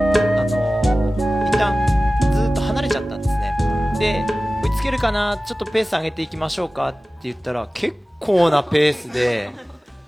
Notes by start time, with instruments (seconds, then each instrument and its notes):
Already playing: upright bass D#2, tine electric piano G3 C#4 D#4 B4, flute D#5
0.14 upright bass A1, cross-stick, closed hi-hat
0.48 flute D#5, shaker
0.82 upright bass G#1, tine electric piano G#3 D4 F#4 B4, flute F#5, kick, closed hi-hat
1.16 tine electric piano G#3 D4 F#4 C#5, flute G#5, shaker
1.41 cross-stick
1.52 upright bass B1, cross-stick, closed hi-hat
1.88 kick, closed hi-hat, shaker
2.20 upright bass C#2, tine electric piano B3 D4 F4 C#5, kick, closed hi-hat
2.56 closed hi-hat, shaker
2.90 upright bass G1, cross-stick, closed hi-hat
3.23 flute G#5, kick, shaker
3.58 upright bass F#1, tine electric piano A3 E4 G#4 B4, kick, closed hi-hat
3.92 tine electric piano G#3 A3 E4 C#5, shaker
3.96 flute A5
4.27 upright bass G#1, cross-stick, closed hi-hat
4.64 flute B5, kick, closed hi-hat, shaker
4.85 muted upright bass stroke
4.98 upright bass A1, kick, closed hi-hat
5.32 flute A5, closed hi-hat, shaker
5.66 upright bass G1, cross-stick, closed hi-hat
6.00 flute G#5, shaker
6.34 upright bass F#1, tine electric piano A3 E4 G#4 B4, kick, closed hi-hat
6.69 tine electric piano G#3 E4 G#4 C#5, shaker
6.75 tine electric piano A3
6.93 cross-stick
7.04 upright bass C#2, cross-stick, closed hi-hat
7.39 kick, closed hi-hat, shaker
7.73 upright bass A1, kick, closed hi-hat
8.07 kick, shaker
8.41 upright bass G1, cross-stick, closed hi-hat
8.75 kick, shaker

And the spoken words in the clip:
あの、一旦ずっと離れちゃったんですね。で。追いつけるかなちょっとペース上げていきましょうかって言ったら結構なペースで